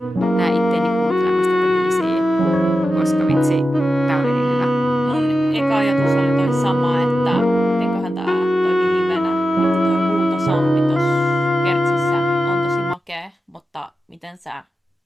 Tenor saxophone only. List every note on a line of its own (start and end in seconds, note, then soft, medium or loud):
0.00 0.17 B3 medium
0.22 1.13 A#3 loud
1.11 2.02 F#4 loud
2.01 2.86 E4 loud
2.84 2.92 D4 medium
2.91 3.57 D#4 loud
3.74 3.82 D#4 medium
3.80 4.26 C#4 loud
4.25 5.15 B3 loud
5.14 5.53 D#4 loud
5.53 5.60 D#4 medium
5.58 6.49 C#4 loud
6.48 7.40 B3 medium
7.38 8.04 A#3 loud
8.28 9.18 F#4 loud
9.16 10.53 E4 loud
10.52 10.98 D#4 medium
10.96 12.93 F4 loud